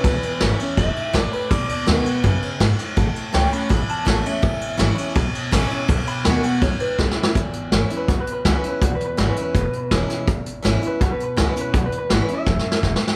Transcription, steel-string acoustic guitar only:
\new Staff \with { instrumentName = "Steel-string acoustic guitar" } { \time 4/4 \key e \major \tempo 4 = 164 << { r4 <e gis cis' e'>8 <cis' e'>8 r2 | r4 <dis gis b fis'>8 <b fis'>8 r2 | r4 <e a cis' fis'>8 <cis' fis'>8 r4 <e a cis' fis'>8 <cis' fis'>8 | r4 <e gis cis' e'>8 <cis' e'>8 r4 <e gis cis' e'>8 <cis' e'>8 |
r4 <dis gis b fis'>8 <b fis'>8 r2 | r4 <e gis cis' e'>8 <cis' e'>8 r4 <e gis cis' e'>8 <cis' e'>8 | r4 <e gis cis' e'>8 <cis' e'>8 r4 <e gis cis' e'>4 | r4 <e gis cis' e'>8 <cis' e'>8 r4 <e gis cis' e'>8 <cis' e'>8 |
r4 <e gis cis' e'>8 <cis' e'>8 r2 | } \\ { e,2 gis,4 a,4 | b,2 cis4 gis,4 | a,2 e,2 | e,2 b,2 |
b,2 gis,4 fis,4 | e,2 b,2 | e,2 b,2 | e,2 b,2 |
e,2 fis,4 gis,4 | } >> }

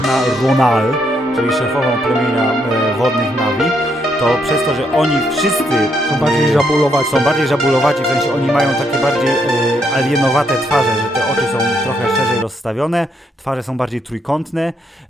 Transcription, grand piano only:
\new Staff \with { instrumentName = "Grand piano" } { \time 4/4 \key c \dorian \tempo 4 = 135 g'4. a'4. bes'4~ | bes'8 a'2.~ a'8 | bes'4. g'4. f'4~ | f'8 ees'2.~ ees'8 |
bes'4. c''4. d''4~ | d''8 c''2.~ c''8 | a'4. bes'4. a'4 | }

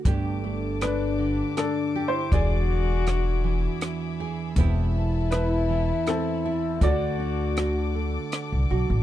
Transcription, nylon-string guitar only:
\new Staff \with { instrumentName = "Nylon-string guitar" } { \time 3/4 \key g \major \tempo 4 = 80 << { <a d' g'>8 a8 d'4. g'8 | <gis d' gis'>8 gis8 d'4. gis'8 | <b c' e'>4 c'4. e'8 | <d' fis'>8 d'8 fis'4. fis'8 | } \\ { <g, d>4. d4. | e,4. e4. | e,4. e4. | d4. a4. | } >> }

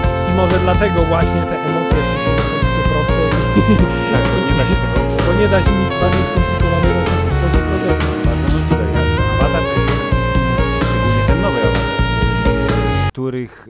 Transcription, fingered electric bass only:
\new Staff \with { instrumentName = "Fingered electric bass" } { \clef bass \time 4/4 \key bes \minor \tempo 4 = 128 f,,8 f,,8 f,,8 f,8 f,,8 f,8 r4 | bes,,8 r16 bes,,8 r16 bes,,8 bes,,8 bes,,8 bes,,8 aes,,8 | bes,,8 r16 bes,,8 r16 bes,,8 bes,,8 bes,,8 bes,,8 ges,,8 | f,,8 r16 f,,8 r16 f,,8 f,,8 f,,8 f,,8 des,8 |
ees,8 r16 ees,8 r16 ees,8 ees,8 ees,8 ees,8 aes,,8 | bes,,8 r16 bes,,8 r16 bes,,8 bes,,8 bes,,8 bes,,8 aes,,8 | bes,,8 r16 bes,,8 r16 bes,,8 bes,,8 bes,,8 bes,,8 ges,,8 | }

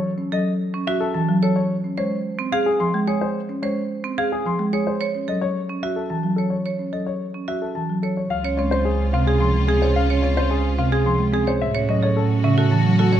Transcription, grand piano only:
\new Staff \with { instrumentName = "Grand piano" } { \time 3/4 \key des \major \tempo 4 = 109 r8 ees''16 r8. e''16 a'16 a''16 r16 a'16 cis''16 | r8 des''16 r8. f''16 aes'16 c'''16 r16 aes'16 c''16 | r8 des''16 r8. f''16 aes'16 c'''16 r16 aes'16 c''16 | r8 ees''16 cis''16 r8 e''16 a'16 a''16 r16 a'16 cis''16 |
r8 ees''16 cis''16 r8 e''16 a'16 a''16 r16 a'16 cis''16 | f''16 r16 des''16 c''16 aes'16 r16 f''16 aes'16 c'''16 r16 aes'16 c''16 | f''16 r16 des''16 c''16 aes'16 r16 f''16 aes'16 c'''16 r16 aes'16 c''16 | e''16 r16 ees''16 cis''16 a'16 r16 e''16 a'16 a''16 r16 a'16 cis''16 | }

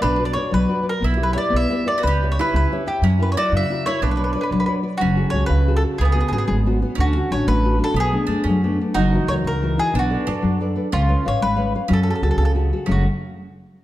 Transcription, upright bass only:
\new Staff \with { instrumentName = "Upright bass" } { \clef bass \time 6/8 \key b \minor \tempo 4. = 121 b,,4. b,,8 r4 | b,,4. b,,8 r4 | cis,4. cis,8 r4 | fis,4. fis,8 r4 |
b,,4. b,,8 r4 | \key fis \minor fis,,4 cis,8 cis,4. | cis,4 gis,,8 gis,,4. | d,4 a,,8 a,,4. |
b,,4 fis,8 fis,4. | fis,,4 cis,8 cis,4. | b,,4 fis,8 fis,4. | cis,4 gis,,8 gis,,4. |
fis,4 cis,8 cis,4. | fis,,8 r2 r8 | }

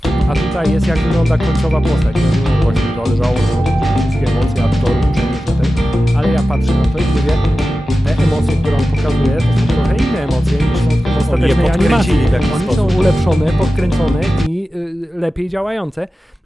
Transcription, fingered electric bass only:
\new Staff \with { instrumentName = "Fingered electric bass" } { \clef bass \time 4/4 \key c \mixolydian \tempo 4 = 100 c,8 r8 c,8 c,16 bes,,8 c,4~ c,16 a,,8 | g,,8 r8 g,,8 g,,16 f,,8 g,,4~ g,,16 g,,8 | c,8 r8 c,8 c,16 bes,,8 c,4~ c,16 c,8 | g,,8 r8 g,,8 g,,16 f,,8 g,,4~ g,,16 bes,,8 |
c,8 r8 c,8 c,16 bes,,8 c,4~ c,16 c,8 | g,,8 r8 g,,8 g,,16 f,,8 g,,4~ g,,16 g,,8 | }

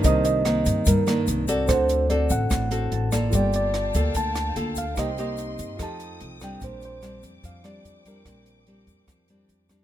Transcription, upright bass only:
\new Staff \with { instrumentName = "Upright bass" } { \clef bass \time 4/4 \key bes \major \tempo 4 = 146 c,4. g,8 g,4 c,4 | d,4. a,,8 a,,4 a,,4 | g,,4. d,8 d,4 d,4 | c,4. g,8 f,4 c,4 |
bes,,4. f,8 f,4 f,4 | bes,,4. f,8 f,4 f,4 | }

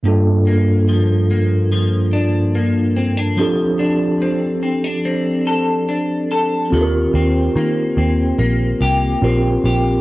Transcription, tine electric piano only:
\new Staff \with { instrumentName = "Tine electric piano" } { \time 4/4 \key g \minor \tempo 4 = 72 <g, bes d' f' a'>1 | <f c' d' g' a'>1 | <c' f' g' a' bes'>2. <c' f' g' bes'>4 | }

